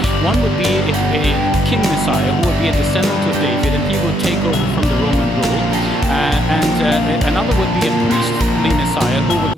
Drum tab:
HH |xxxxxxxx|xxxxxxxx|xxxxxxxx|xxxxxxxx|
SD |--o--oo-|--o---o-|--o---o-|--o---o-|
BD |oo--oo--|oo--o---|oo--oo--|oo--oo--|